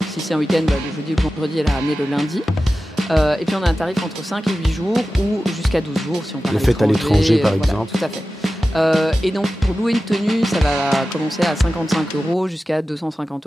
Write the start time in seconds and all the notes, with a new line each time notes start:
0.00 snare, closed hi-hat
0.19 closed hi-hat
0.50 snare, closed hi-hat
0.68 kick, snare, crash
1.18 kick, snare
1.67 kick, snare, crash
2.17 snare
2.48 mid tom
2.57 floor tom
2.66 kick, closed hi-hat
2.97 snare, closed hi-hat
3.17 kick, closed hi-hat
3.48 snare, closed hi-hat
3.66 kick, closed hi-hat
3.97 snare, closed hi-hat
4.15 closed hi-hat
4.47 snare, closed hi-hat
4.65 kick, closed hi-hat
4.95 snare, closed hi-hat
5.15 kick, closed hi-hat
5.46 snare, closed hi-hat
5.64 kick, closed hi-hat
5.96 snare, closed hi-hat
6.14 closed hi-hat
6.45 snare, closed hi-hat
6.64 kick, closed hi-hat
6.94 snare, closed hi-hat
7.14 kick, closed hi-hat
7.44 snare, closed hi-hat
7.63 kick, closed hi-hat
7.94 snare, closed hi-hat
8.13 closed hi-hat
8.44 snare, closed hi-hat
8.63 kick, closed hi-hat
8.93 snare, closed hi-hat
9.13 kick, closed hi-hat
9.44 snare, closed hi-hat
9.62 kick, snare
9.93 snare
10.12 snare
10.28 snare
10.43 snare
10.52 snare
10.61 kick, crash
10.92 snare, clap, ride
11.12 ride
11.43 snare, clap, ride
11.60 kick, ride
11.92 snare, clap, ride
12.10 ride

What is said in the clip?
Si c'est un week-end, bah, le jeudi ou le vendredi, elle la ramener le lundi. Euh, et puis, on a un tarif entre 5 et 8 jours ou jusqu'à 12 jours si on part Le à fait à l'étranger, par euh, voilà, exemple. Tout à fait. Euh, et donc, pour louer une tenue, ça va commencer à 55 euros jusqu'à 250